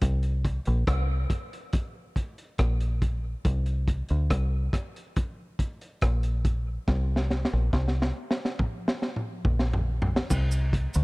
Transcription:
0.02 C2, kick, closed hi-hat
0.23 closed hi-hat
0.45 kick, closed hi-hat
0.65 A#1, closed hi-hat
0.87 C2, kick, cross-stick, closed hi-hat
1.30 kick, closed hi-hat
1.53 closed hi-hat
1.73 kick, closed hi-hat
2.16 kick, closed hi-hat
2.38 closed hi-hat
2.58 A#1, kick, cross-stick, closed hi-hat
2.80 closed hi-hat
3.02 kick, closed hi-hat
3.45 C2, kick, closed hi-hat
3.66 closed hi-hat
3.88 kick, closed hi-hat
4.09 D2, closed hi-hat
4.30 C2, kick, cross-stick, closed hi-hat
4.73 kick, cross-stick, closed hi-hat
4.96 closed hi-hat
5.16 kick, closed hi-hat
5.59 kick, closed hi-hat
5.81 closed hi-hat
6.01 A#1, kick, cross-stick, closed hi-hat
6.23 closed hi-hat
6.45 kick, closed hi-hat
6.88 C2, kick, snare
7.16 snare
7.30 snare
7.45 snare
7.53 A#1
7.73 C2, kick, snare
7.88 snare
8.02 snare
8.31 snare
8.45 snare
8.59 kick, mid tom
8.88 snare
9.02 snare
9.16 mid tom
9.45 A#1, kick, floor tom
9.59 snare
9.73 floor tom
10.02 floor tom
10.16 snare
10.30 C2, kick, crash, cabasa
10.51 closed hi-hat, cabasa
10.73 kick, closed hi-hat
10.94 D2, closed hi-hat, cabasa

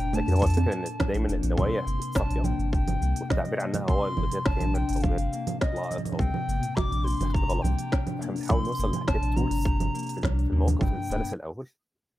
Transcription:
Already playing: A#2 A#3 D4 F4 G5
0.00 F1
0.13 A#3 A5, low conga, shaker
0.28 F2, open hi-hat, shaker
0.32 open hi-hat
0.36 open hi-hat
0.39 A4, kick, open hi-hat
0.43 open hi-hat, shaker
0.46 open hi-hat
0.50 open hi-hat
0.54 open hi-hat
0.57 open hi-hat, low conga
0.71 A#3, shaker
0.86 open hi-hat, shaker
1.00 D4, kick, snare, low conga, shaker
1.14 A#1, open hi-hat
1.29 F1 A#3, shaker
1.43 A#1, open hi-hat, shaker
1.57 C2 C3 C6, kick, low conga, shaker
1.86 G1 A#3, shaker
2.02 open hi-hat, shaker
2.15 G1 D4 A5, kick, snare, shaker
2.30 A#1, open hi-hat
2.44 A#3 G5, low conga, shaker
2.59 G1, shaker
2.73 G4 G5, kick, shaker
2.88 open hi-hat, low conga
3.02 C2 A#3, shaker
3.16 open hi-hat, shaker
3.30 D#5, kick, snare, low conga, shaker
3.45 open hi-hat
3.59 A#3, shaker
3.74 open hi-hat, low conga, shaker
3.88 C3 C6, kick, shaker
4.17 G1 A#3, low conga
4.31 open hi-hat, shaker
4.45 G1 D4 A5, kick, snare
4.60 A#1, open hi-hat, low conga
4.75 A#3 G5, shaker
4.89 G1, open hi-hat, shaker
4.93 open hi-hat
4.96 open hi-hat
5.00 G4 F5, kick, open hi-hat, low conga, shaker
5.18 open hi-hat
5.33 A#3, shaker
5.47 open hi-hat, low conga, shaker
5.60 D#5, kick, snare, shaker
5.76 open hi-hat
5.83 open hi-hat
5.90 A#3, open hi-hat, low conga, shaker
5.98 open hi-hat, low conga
6.06 open hi-hat, low conga, shaker
6.12 low conga
6.18 C2 C3 G5, kick, shaker
6.34 low conga
6.48 G1 A#3, shaker
6.63 open hi-hat, shaker
6.76 G1 D4 D6, kick, snare, low conga, shaker
6.91 A#1, open hi-hat
7.04 A#3 C6, shaker
7.10 shaker
7.12 shaker
7.14 shaker
7.17 shaker
7.19 G1, open hi-hat, low conga, shaker
7.21 shaker
7.34 G4 A#5, kick, shaker
7.50 open hi-hat
7.62 C2 A#3 G5, low conga, shaker
7.79 open hi-hat, shaker
7.92 D4, kick, snare, shaker
8.07 open hi-hat, low conga
8.21 A#3, shaker
8.36 open hi-hat, shaker
8.38 open hi-hat
8.41 open hi-hat
8.43 open hi-hat
8.45 open hi-hat
8.48 C3 C6, kick, open hi-hat, low conga, shaker
8.65 open hi-hat
8.68 open hi-hat
8.72 open hi-hat
8.76 G1 A#3, open hi-hat
8.80 shaker
8.93 open hi-hat, low conga
9.08 G1 D4 A5, kick, snare, shaker
9.22 A#1, open hi-hat
9.36 A#3 A#5, low conga, shaker
9.50 G1, open hi-hat, shaker
9.65 G4, kick, shaker
9.80 open hi-hat, low conga
9.94 A#3, shaker
9.99 shaker
10.03 shaker
10.06 open hi-hat, shaker
10.10 shaker
10.14 shaker
10.17 shaker
10.21 C2 D4, kick, snare, low conga, shaker
10.25 shaker
10.39 open hi-hat
10.52 D#2 A#3
10.68 open hi-hat, low conga, shaker
10.80 G1 G2 G5, kick, low conga, shaker
11.10 D1 B3, shaker
11.25 open hi-hat, shaker
11.30 open hi-hat

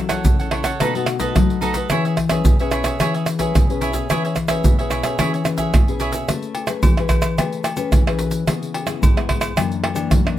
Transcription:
Already playing: F#3
0.09 C#4 E4 A4 C#5 F#5, pandeiro, tamborim, shaker, surdo
0.25 C#3, pandeiro, shaker, surdo
0.39 A4 C#5 F#5, pandeiro, shaker
0.51 C#4 E4 A4 C#5 F#5, pandeiro, tamborim
0.64 A4 C#5 F#5, pandeiro, tamborim, shaker, surdo
0.80 B2 A3 D#4 F#4 A4 B4 D#5, pandeiro, tamborim, shaker, surdo
0.95 A3 D#4 F#4 A4 B4 D#5, pandeiro, shaker
1.06 muted cavaquinho stroke, pandeiro, tamborim, shaker
1.19 A3 D#4 F#4 A4 B4 D#5, pandeiro, shaker, surdo
1.35 F#3, pandeiro, tamborim, shaker, surdo
1.50 pandeiro, shaker
1.61 A3 D#4 F#4 A4 B4 D#5, pandeiro, shaker
1.74 A4 B4 D#5, pandeiro, shaker, surdo
1.90 E3 C#4 E4 G#4 B4 C#5 E5, pandeiro, tamborim, shaker, surdo
2.05 G#4 C#5 E5, pandeiro, shaker
2.17 muted cavaquinho stroke, pandeiro, tamborim, shaker, surdo
2.29 C#4 G#4 B4 C#5 E5, pandeiro, tamborim, shaker, surdo
2.45 B2, pandeiro, shaker, surdo
2.59 C#4 G#4 B4 C#5 E5, pandeiro, shaker
2.71 E4 G#4 C#5 E5, pandeiro, tamborim, shaker
2.84 G#4 C#5 E5, pandeiro, tamborim, shaker, surdo
3.00 E3 C#4 E4 G#4 B4 C#5 E5, pandeiro, tamborim, shaker, surdo
3.14 G#4 C#5 E5, pandeiro, shaker
3.26 muted cavaquinho stroke, pandeiro, tamborim, shaker
3.39 C#4 G#4 B4 C#5 E5, pandeiro, shaker, surdo
3.55 B2, pandeiro, tamborim, shaker, surdo
3.70 C#4 G#4 B4, pandeiro, shaker
3.81 E4 G#4 C#5 E5, pandeiro, shaker
3.93 C#4 G#4 B4 C#5 E5, pandeiro, shaker, surdo
4.10 E3 C#4 E4 G#4 B4 C#5 E5, pandeiro, tamborim, shaker, surdo
4.25 G#4 C#5 E5, pandeiro, shaker
4.36 muted cavaquinho stroke, pandeiro, tamborim, shaker, surdo
4.48 C#4 G#4 B4 C#5 E5, pandeiro, tamborim, shaker, surdo
4.64 B2, pandeiro, shaker, surdo
4.79 C#4 G#4 B4 C#5 E5, pandeiro, shaker
4.90 E4 G#4 C#5 E5, pandeiro, tamborim, shaker
5.03 C#4 G#4 B4 C#5 E5, pandeiro, tamborim, shaker, surdo
5.19 E3 C#4 E4 G#4 B4 C#5 E5, pandeiro, tamborim, shaker, surdo
5.33 G#4 C#5 E5, pandeiro, shaker
5.45 C#4 G#4 B4, muted cavaquinho stroke, pandeiro, tamborim, shaker
5.58 G#4 C#5 E5, pandeiro, shaker, surdo
5.74 pandeiro, tamborim, shaker, surdo
5.88 C#4 G#4 B4, pandeiro, shaker
6.00 E4 G#4 C#5 E5, pandeiro, shaker
6.12 G#4 C#5 E5, pandeiro, shaker, surdo
6.29 A3 C#4 G#4 B4, pandeiro, tamborim, shaker, surdo
6.43 pandeiro, shaker
6.55 pandeiro, low agogo
6.67 C#4 G#4 B4, pandeiro, tamborim, shaker
6.83 E3, pandeiro, high agogo, shaker, surdo
6.97 C#4 G#4 B4, pandeiro, tamborim, shaker
7.09 pandeiro, tamborim, high agogo, shaker, surdo
7.22 pandeiro, tamborim, high agogo, shaker
7.38 A3 C#4 G#4 B4, pandeiro, tamborim, low agogo, shaker, surdo
7.53 pandeiro, shaker
7.64 pandeiro, tamborim, low agogo, shaker
7.77 C#4 G#4 B4, pandeiro, low agogo, shaker
7.92 E3, pandeiro, tamborim, shaker, surdo
8.07 C#4 G#4 B4, pandeiro, tamborim, shaker
8.19 pandeiro, shaker
8.31 pandeiro, shaker
8.47 C#3 B3 E4 G#4, pandeiro, tamborim, shaker, surdo
8.63 pandeiro, shaker
8.74 pandeiro, low agogo
8.86 B3 E4 G#4, pandeiro, tamborim, shaker
9.01 G#2, pandeiro, high agogo, shaker, surdo
9.16 B3 E4 G#4, pandeiro, tamborim, shaker
9.29 pandeiro, tamborim, high agogo, surdo
9.41 pandeiro, tamborim, high agogo, shaker
9.56 F#2 E3 A#3 D4, pandeiro, tamborim, low agogo, shaker, surdo
9.72 pandeiro, shaker
9.84 pandeiro, tamborim, low agogo
9.94 E3 A#3 D4, pandeiro, low agogo, shaker
10.11 F#2, pandeiro, tamborim, shaker, surdo
10.25 E3 A#3 D4, pandeiro, tamborim, shaker

